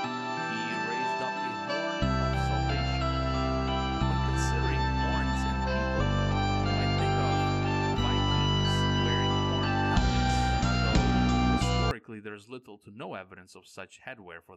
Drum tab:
CC |------|------|------|------|
HH |------|------|------|------|
SD |------|------|------|------|
BD |------|------|------|------|

CC |------|x-----|
HH |------|-xxxxx|
SD |------|---o--|
BD |------|o--o--|